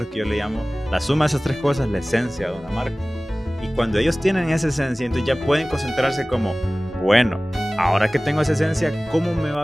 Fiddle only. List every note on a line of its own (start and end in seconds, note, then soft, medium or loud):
0.00 0.12 C#5 loud
0.23 0.44 B4 medium
0.42 0.56 A4 medium
0.55 0.87 C#5 medium
0.86 1.16 B4 medium
1.15 1.47 A4 loud
1.46 1.63 D5 loud
1.64 1.79 C#5 medium
1.77 2.09 B4 medium
2.08 2.26 D5 medium
2.24 2.38 C#5 medium
2.36 2.67 B4 medium
2.69 2.87 B4 loud
2.85 2.98 A4 medium
2.98 3.30 C#5 medium
3.29 3.60 B4 medium
3.58 3.74 A4 medium
3.74 3.91 A4 medium
3.90 4.81 G#4 medium
5.12 5.29 B4 loud
5.28 5.44 D5 medium
5.42 5.60 E5 loud
5.59 5.71 F#5 loud
5.70 5.89 G#5 loud
5.88 6.19 F#5 loud
6.31 6.89 C#5 medium
7.53 7.73 F#5 loud
7.72 7.86 E5 loud
7.85 8.03 F#5 loud
8.01 8.13 G#5 loud
8.14 8.46 F#5 loud
8.45 8.64 E5 loud
8.63 8.76 D5 loud
8.77 8.95 C#5 loud
8.93 9.25 E5 loud
9.24 9.36 D5 medium
9.38 9.55 C#5 medium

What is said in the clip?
lo que yo le llamo la suma de esas tres cosas, la esencia de una marca. Y cuando ellos tienen esa esencia, entonces ya pueden concentrarse como, bueno, ahora que tengo esa esencia, ¿cómo me va